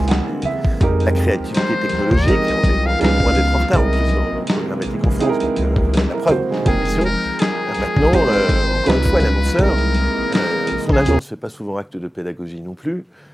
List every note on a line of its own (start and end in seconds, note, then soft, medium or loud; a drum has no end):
0.00 0.21 C#2 medium
0.00 0.77 C3 medium
0.00 0.77 E3 medium
0.00 0.62 G#3 medium
0.00 0.78 G#3 medium
0.00 0.78 A#3 medium
0.00 0.62 C4 medium
0.00 0.63 D#4 medium
0.00 0.63 E4 medium
0.00 0.64 G#4 loud
0.00 0.83 G#5 medium
0.00 0.82 C6 medium
0.08 0.42 F#5 medium
0.08 snare loud
0.08 closed hi-hat medium
0.42 0.79 E5 medium
0.42 closed hi-hat medium
0.42 high conga medium
0.42 low conga medium
0.65 kick medium
0.80 1.30 F2 loud
0.80 2.98 F3 medium
0.80 0.88 G3 medium
0.80 2.98 G#3 medium
0.80 2.09 C4 medium
0.80 2.09 D#4 medium
0.80 2.98 G4 medium
0.80 2.10 G4 medium
0.80 2.98 A#4 medium
0.80 2.10 A#4 medium
0.80 kick loud
0.80 closed hi-hat medium
0.80 low conga medium
0.87 2.11 G#3 medium
1.00 closed hi-hat soft
1.15 closed hi-hat soft
1.15 muted conga soft
1.15 high conga medium
1.40 1.46 D#2 soft
1.54 2.13 C5 medium
1.54 snare loud
1.54 closed hi-hat medium
1.54 muted conga soft
1.89 2.00 D#2 soft
1.89 snare soft
1.89 closed hi-hat medium
1.89 muted conga soft
2.11 2.26 D#2 medium
2.11 2.88 D#5 loud
2.11 kick medium
2.11 low conga medium
2.26 2.98 G#3 medium
2.26 3.00 C4 medium
2.26 3.00 D#4 medium
2.26 3.01 G4 medium
2.26 3.02 A#4 medium
2.26 kick medium
2.26 closed hi-hat medium
2.48 2.55 C2 medium
2.48 closed hi-hat medium
2.64 2.95 C2 medium
2.64 kick loud
2.64 closed hi-hat medium
2.64 muted conga soft
2.64 high conga medium
2.86 3.01 F5 loud
2.99 3.64 C#2 loud
2.99 3.73 C#3 medium
2.99 3.64 G#3 medium
2.99 3.72 B3 medium
2.99 3.64 C#4 medium
2.99 3.65 D#4 medium
2.99 3.72 F4 medium
2.99 3.65 F4 medium
2.99 3.66 B4 medium
2.99 3.70 F5 loud
2.99 closed hi-hat medium
2.99 muted conga soft
3.05 snare loud
3.20 kick medium
3.35 closed hi-hat medium
3.35 high conga medium
3.35 low conga medium
3.60 snare soft
3.73 4.23 C2 loud
3.73 6.63 C3 medium
3.73 6.63 E3 medium
3.73 5.01 G#3 medium
3.73 6.63 G#3 medium
3.73 6.63 A#3 medium
3.73 5.02 C4 medium
3.73 5.02 D#4 medium
3.73 5.02 E4 medium
3.73 5.03 A#4 medium
3.73 4.44 D#5 loud
3.73 kick loud
3.73 closed hi-hat medium
3.73 muted conga soft
3.73 low conga medium
3.93 closed hi-hat soft
4.08 closed hi-hat medium
4.08 muted conga soft
4.08 high conga medium
4.31 4.38 A#1 medium
4.47 snare loud
4.47 closed hi-hat medium
4.82 4.93 A#1 medium
4.82 closed hi-hat medium
4.82 muted conga soft
5.04 5.18 A#1 medium
5.04 kick loud
5.04 low conga soft
5.19 6.47 G#3 medium
5.19 6.48 C4 medium
5.19 5.57 D#4 medium
5.19 5.57 E4 medium
5.19 5.28 G#4 medium
5.19 closed hi-hat medium
5.19 muted conga soft
5.29 5.61 A#4 loud
5.40 5.48 C#2 soft
5.40 closed hi-hat medium
5.56 6.06 C#2 medium
5.56 closed hi-hat medium
5.56 high conga medium
5.76 kick medium
5.94 snare loud
5.94 closed hi-hat medium
5.94 muted conga soft
6.14 6.29 E4 medium
6.14 6.29 A#4 medium
6.27 6.49 F#4 medium
6.27 6.49 C5 medium
6.27 closed hi-hat medium
6.27 muted conga soft
6.27 high conga medium
6.27 low conga medium
6.51 6.65 D#4 medium
6.51 6.85 G#4 medium
6.51 snare soft
6.65 7.15 F1 loud
6.65 8.83 F3 medium
6.65 7.93 G#3 medium
6.65 8.83 G#3 medium
6.65 7.94 C4 medium
6.65 7.94 D#4 medium
6.65 7.01 G#4 medium
6.65 8.83 A#4 medium
6.65 7.95 A#4 medium
6.65 8.83 G5 medium
6.65 7.95 G5 medium
6.65 kick loud
6.65 closed hi-hat medium
6.65 low conga medium
6.85 closed hi-hat soft
7.01 7.41 A#4 loud
7.01 closed hi-hat medium
7.01 muted conga soft
7.01 high conga medium
7.25 7.31 C2 soft
7.39 8.16 G#4 medium
7.39 snare loud
7.39 closed hi-hat medium
7.39 muted conga soft
7.74 7.85 C2 medium
7.74 snare soft
7.74 closed hi-hat medium
7.74 muted conga soft
7.96 8.11 C2 medium
7.96 kick loud
7.96 low conga medium
8.12 8.19 G3 medium
8.12 8.86 C4 medium
8.12 8.85 D#4 medium
8.12 8.86 G4 medium
8.12 8.89 C5 loud
8.12 8.87 C5 medium
8.12 kick medium
8.12 closed hi-hat medium
8.18 8.84 G#3 medium
8.33 8.41 G#1 medium
8.33 closed hi-hat medium
8.49 8.81 G#1 medium
8.49 kick loud
8.49 closed hi-hat medium
8.49 muted conga soft
8.49 high conga medium
8.85 9.50 C#2 loud
8.85 9.58 C#3 medium
8.85 9.49 G#3 medium
8.85 9.58 B3 medium
8.85 9.50 C#4 medium
8.85 9.50 D#4 medium
8.85 9.58 F4 medium
8.85 9.51 F4 medium
8.85 9.60 B4 loud
8.85 9.51 B4 medium
8.85 closed hi-hat medium
8.85 muted conga soft
8.90 snare loud
9.06 kick medium
9.20 closed hi-hat medium
9.20 muted conga soft
9.20 high conga medium
9.20 low conga medium
9.45 snare soft
9.58 10.08 C2 loud
9.58 11.04 C3 medium
9.58 11.04 E3 medium
9.58 10.86 G#3 medium
9.58 11.19 G#3 medium
9.58 11.04 A#3 medium
9.58 10.87 C4 medium
9.58 10.87 D#4 medium
9.58 10.88 E4 medium
9.58 10.29 A#4 loud
9.58 10.88 A#4 medium
9.58 11.04 D#5 medium
9.58 kick loud
9.58 closed hi-hat medium
9.58 muted conga soft
9.58 low conga medium
9.78 closed hi-hat soft
9.94 closed hi-hat medium
9.94 muted conga soft
9.94 high conga medium
10.18 10.24 A#1 soft
10.32 10.86 A#4 loud
10.32 snare loud
10.32 closed hi-hat medium
10.32 muted conga soft
10.67 10.78 A#1 medium
10.67 closed hi-hat medium
10.89 11.04 A#1 medium
10.89 11.19 G#4 medium
10.89 kick loud
10.89 low conga medium
11.04 11.19 D#2 loud
11.04 11.19 C#3 medium
11.04 11.19 G#3 medium
11.04 11.19 C4 medium
11.04 11.19 C#4 medium
11.04 11.19 D#4 medium
11.04 11.19 F4 medium
11.04 closed hi-hat medium
11.04 muted conga soft
11.09 11.19 A#4 medium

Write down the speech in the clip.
des- la créativité technologique, et on est, on est loin d'être en retard en plus dans, dans le programmatique en France. Donc euh, la, la preuve, ton Mm. émission. Euh, maintenant, euh, encore une fois, l'annonceur, euh, son agence ne fait pas souvent acte de pédagogie non plus.